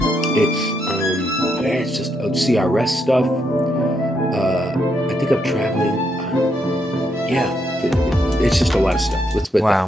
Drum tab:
HH |----------------|----------------|----------------|----------------|
CP |----------------|----------------|----------------|----------------|
BD |----------------|----------------|----------------|----------------|

HH |----------------|x---x-x-x-x-x-x-|
CP |----------------|--------x-------|
BD |----------------|o-o---oo--------|